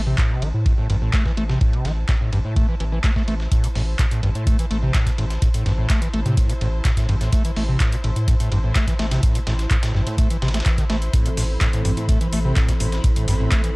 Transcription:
Already playing: A1 E4 C5 A5
0.07 C3
0.18 A2, kick, snare, clap, ride
0.30 C3
0.42 A1 E3, ride
0.54 A2
0.66 A2, kick, ride
0.78 A2
0.90 A1 G2, ride
1.02 A2
1.13 A3, kick, snare, clap, ride
1.26 E3, kick, snare
1.37 A1 A3, ride
1.49 C3, snare
1.61 A2, kick, ride
1.73 C3, ride
1.85 A1 E3, snare, ride
2.09 A2, kick, snare, clap, ride
2.21 A2
2.33 A1 G2, ride
2.45 A2
2.56 A3, kick, ride
2.69 E3
2.80 A1 E3, ride
2.92 E3
3.04 A3, kick, snare, clap, ride
3.16 A3, kick, snare
3.28 A1 A3, ride
3.40 snare
3.52 A2, kick, closed hi-hat, ride
3.64 C3, closed hi-hat
3.75 A1 A2, snare, open hi-hat
3.99 A2, kick, snare, clap, closed hi-hat, ride
4.11 A2, closed hi-hat
4.23 A1 G2, ride
4.35 A2, closed hi-hat
4.47 A3, kick, closed hi-hat, ride
4.59 E3, closed hi-hat
4.71 A1 A3, ride
4.83 C3
4.94 A2, kick, snare, clap, closed hi-hat, ride
5.07 C3, kick, snare, closed hi-hat
5.18 A1 A2, ride
5.30 snare, closed hi-hat
5.42 A2, kick, closed hi-hat, ride
5.54 A2, closed hi-hat, ride
5.66 A1 G2, snare, ride
5.78 A2
5.90 A3, kick, snare, clap, closed hi-hat, ride
6.02 E3, closed hi-hat
6.13 A1 A3, ride
6.26 A2 C3, closed hi-hat
6.37 A2, kick, closed hi-hat, ride
6.49 C3, closed hi-hat
6.61 A1 A2, ride
6.85 A2, kick, snare, clap, closed hi-hat, ride
6.97 A2, kick, snare, closed hi-hat
7.09 A1 G2, ride
7.21 A2, snare, closed hi-hat
7.33 A3, kick, closed hi-hat, ride
7.45 E3, closed hi-hat
7.56 A1 A3, snare, open hi-hat
7.69 C3
7.80 A2, kick, snare, clap, closed hi-hat, ride
7.92 C3, closed hi-hat
8.04 A1 A2, ride
8.16 A2, closed hi-hat
8.28 A2, kick, closed hi-hat, ride
8.40 A2, closed hi-hat
8.52 A1 G2, ride
8.64 A2
8.75 A3, kick, snare, clap, closed hi-hat, ride
8.88 E3, kick, snare, closed hi-hat
8.99 A1 A3, snare, ride
9.11 C3, snare, closed hi-hat, ride
9.23 A2, kick, closed hi-hat, ride
9.35 C3, closed hi-hat, ride
9.47 A1 A2, snare, ride
9.59 snare, closed hi-hat
9.71 A2, kick, clap, closed hi-hat, ride
9.83 A2, snare, closed hi-hat, ride
9.95 A1 G2, snare
10.07 A2, closed hi-hat, ride
10.18 A3, kick, closed hi-hat, ride
10.30 E3, closed hi-hat
10.42 A1 C3, snare, ride
10.48 snare, ride
10.54 A3, snare, closed hi-hat, ride
10.60 snare, ride
10.66 E3, kick, snare, clap, closed hi-hat, ride
10.75 D3 B5, kick, snare, closed hi-hat
10.90 A1 A3, snare, ride
11.02 closed hi-hat
11.13 A2 E3 C4 A4, kick, closed hi-hat, ride
11.26 C3, closed hi-hat
11.37 A1 A2, snare, open hi-hat
11.61 A2, kick, snare, clap, closed hi-hat, ride
11.73 A2, closed hi-hat
11.85 A1 G2, open hi-hat, ride
11.97 A2, closed hi-hat
12.09 A3, kick, closed hi-hat, ride
12.21 E3, closed hi-hat
12.33 A1 A3, open hi-hat, ride
12.45 C3
12.56 A2, kick, snare, clap, closed hi-hat, ride
12.69 C3, kick, snare, closed hi-hat
12.80 A1 A2, open hi-hat, ride
12.92 snare, closed hi-hat
13.04 A2, kick, closed hi-hat, ride
13.16 A2, closed hi-hat, ride
13.28 A1 G2, snare, open hi-hat, ride
13.40 A2
13.52 A3, kick, snare, clap, closed hi-hat, ride
13.64 E3, closed hi-hat

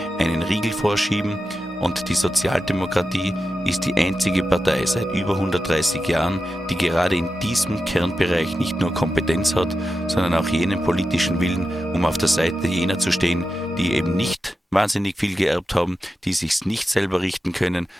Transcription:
Already playing: G#1 G#3 B3 D#4 A#4 D#5 D#6
0.86 B1 F#3
1.96 C#4
3.36 B4
6.84 D#2
7.09 A#3
7.45 D#4
9.56 A#4
12.80 F#1
13.53 C#4
13.88 F4

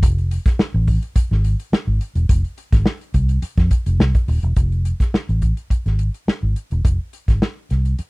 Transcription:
0.03 F1, kick, closed hi-hat
0.18 closed hi-hat
0.31 closed hi-hat
0.46 kick, snare, closed hi-hat
0.59 muted fingered electric bass stroke, snare
0.74 A1
0.87 kick, open hi-hat
1.03 closed hi-hat
1.16 muted fingered electric bass stroke, kick, closed hi-hat
1.31 G#1, snare
1.44 closed hi-hat
1.60 closed hi-hat
1.72 muted fingered electric bass stroke, snare
1.87 G#1
2.01 closed hi-hat
2.15 E1, closed hi-hat
2.29 F1, kick, closed hi-hat
2.45 closed hi-hat
2.58 closed hi-hat
2.72 G#1, kick, snare, closed hi-hat
2.86 snare
3.01 closed hi-hat
3.14 C2, kick, closed hi-hat
3.29 closed hi-hat
3.42 muted fingered electric bass stroke, closed hi-hat
3.58 F2, kick, snare, closed hi-hat
3.71 kick, closed hi-hat
3.86 F1, closed hi-hat
3.99 C2, snare
4.15 kick, closed hi-hat
4.28 D#1, open hi-hat
4.43 E1, closed hi-hat
4.56 F1, kick, closed hi-hat
4.72 closed hi-hat
4.85 closed hi-hat
5.00 kick, snare, closed hi-hat
5.14 muted fingered electric bass stroke, snare
5.29 A1, closed hi-hat
5.42 kick, closed hi-hat
5.57 closed hi-hat
5.70 muted fingered electric bass stroke, kick, closed hi-hat
5.86 G#1, snare, closed hi-hat
5.99 closed hi-hat
6.14 closed hi-hat
6.28 muted fingered electric bass stroke, snare
6.43 G#1
6.56 closed hi-hat
6.71 E1, closed hi-hat
6.85 F1, kick, closed hi-hat
7.13 closed hi-hat
7.28 G#1, kick, snare, closed hi-hat
7.42 snare
7.70 C2, snare, closed hi-hat
7.85 closed hi-hat
7.99 muted fingered electric bass stroke, closed hi-hat

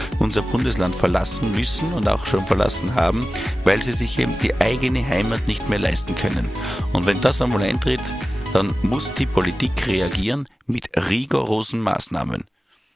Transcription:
Already playing: C#3 F#3 A3 F#4
0.00 shaker
0.12 F#1 C#4 F#4 A4 A5, kick, shaker
0.24 shaker
0.35 F#1 F#3 A3 C#4 F#4 A4 A5, open hi-hat, ride, shaker
0.48 C#4 F#4 A4 A5, shaker
0.60 F#1 C#4 F#4 G#4 G#5, kick, clap, shaker
0.71 F#3 A3 C#4 F#4, shaker
0.84 F#1 C#4 F#4 B4 B5, open hi-hat, ride, shaker
0.96 shaker
1.07 F#1 F#3 A3 C#4 F#4 B4 B5, kick, shaker
1.20 shaker
1.31 F#1 C#4 F#4 C#5 C#6, open hi-hat, ride, shaker
1.43 F#3 A3 C#4 F#4 G#4 G#5, shaker
1.55 F#1 C#4 F#4 G#4 G#5, kick, clap, shaker
1.67 shaker
1.79 F#1 F#3 A3 C#4 F#4 A4 A5, open hi-hat, ride, shaker
1.91 shaker
2.03 E1 E3 G#3 C#4 E4 G#4 G#5, kick, shaker
2.15 shaker
2.26 E1 G#3 C#4 E4 G#4 G#5, open hi-hat, ride, shaker
2.38 C#4 E4 G#4 G#5, shaker
2.50 E1 C#4 E4 F#4 F#5, kick, clap, shaker
2.62 G#3 C#4 E4 G#4, shaker
2.74 E1 C#4 E4 B4 B5, open hi-hat, ride, shaker
2.86 shaker
2.98 E1 G#3 C#4 E4 G#4 B4 B5, kick, shaker
3.10 shaker
3.22 E1 C#4 E4 C#5 C#6, open hi-hat, ride, shaker
3.33 G#3 C#4 E4 F#4 G#4 F#5, shaker
3.46 E1 C#4 E4 F#4 F#5, kick, clap, shaker
3.58 shaker
3.69 E1 G#3 C#4 E4 G#4 G#5, open hi-hat, ride, shaker
3.82 shaker
3.93 E1 C#4 E4 G#4 D#5 G#5, kick, shaker
4.05 shaker
4.17 E1 G#3 C#4 E4 G#4 G#5, open hi-hat, ride, shaker
4.29 C#4 E4 G#4 G#5, shaker
4.41 E1 C#4 E4 F#4 F#5, kick, clap, shaker
4.52 G#3 C#4 E4 G#4, shaker
4.65 E1 C#4 E4 B4 B5, open hi-hat, ride, shaker
4.77 shaker
4.88 E1 G#3 C#4 E4 G#4 B4 B5, kick, shaker
5.01 shaker
5.12 E1 C#4 E4 C#5 C#6, open hi-hat, ride, shaker
5.24 G#3 C#4 E4 F#4 G#4 F#5, shaker
5.36 E1 C#4 E4 F#4 F#5, kick, clap, shaker
5.48 shaker
5.60 E1 G#3 C#4 E4 G#4 G#5, open hi-hat, ride, shaker
5.72 shaker
5.84 G#1 B2 D#3 B3 D#4 G#4 G#5, kick, shaker
5.96 shaker
6.07 G#1 G#3 B3 D#4 G#4 G#5, open hi-hat, ride, shaker
6.20 B3 D#4 G#4 G#5, shaker
6.31 G#1 B3 D#4 F#4 F#5, kick, clap, shaker
6.43 G#3 B3 D#4 G#4, shaker
6.55 G#1 B3 D#4 B4 B5, open hi-hat, ride, shaker
6.67 shaker
6.78 G#1 G#3 B3 D#4 G#4 B4 B5, kick, shaker
6.91 shaker
7.03 G#1 B3 D#4 C#5 C#6, open hi-hat, ride, shaker
7.14 G#3 B3 D#4 F#4 G#4 F#5, shaker
7.26 G#1 B3 D#4 F#4 F#5, kick, clap, shaker
7.39 shaker
7.50 G#1 G#3 B3 D#4 G#4 G#5, open hi-hat, ride, shaker
7.63 shaker
7.74 G#1 B3 D#4 G#4 G#5, kick, shaker
7.87 shaker
7.97 G#1 G#3 B3 D#4 G#4 G#5, open hi-hat, ride, shaker
8.10 B3 D#4 G#4 G#5, shaker
8.22 G#1 B3 D#4 F#4 F#5, kick, clap, shaker
8.33 G#3 B3 D#4 G#4, shaker
8.46 G#1 B3 D#4 B4 B5, open hi-hat, ride, shaker
8.58 shaker
8.69 G#1 G#3 B3 D#4 G#4 B4 B5, kick, shaker
8.82 shaker
8.93 G#1 B3 D#4 C#5 C#6, open hi-hat, ride, shaker
9.05 G#3 B3 D#4 F#4 G#4 F#5, shaker
9.17 G#1 B3 D#4 F#4 F#5, kick, clap, shaker
9.29 shaker
9.40 G#1 G#3 B3 D#4 G#4 G#5, open hi-hat, ride, shaker
9.53 shaker
9.64 A1 C#3 E3 A3 C#4 E4 A4 A5, kick, shaker
9.77 shaker
9.88 A1 A3 C#4 E4 A4 A5, open hi-hat, ride, shaker
10.00 C#4 E4 A4 A5, shaker
10.12 A1 C#4 E4 F#4 F#5, kick, clap, shaker

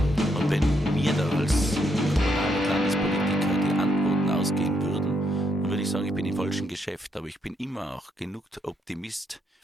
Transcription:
Already playing: G2 D3
0.18 G2 D3, snare, open hi-hat
0.41 G2 D3
0.62 G2 D3, kick, snare, open hi-hat
0.86 G2 D3
1.07 G2 D3, snare, open hi-hat
1.31 G2 D3
1.50 G2 D3, kick, snare
1.62 snare
1.72 D3, snare
1.77 G2
1.83 snare
1.94 G2, snare
1.98 D3
2.05 snare
2.16 G2 D3, kick, crash
2.20 G3 B3 D4

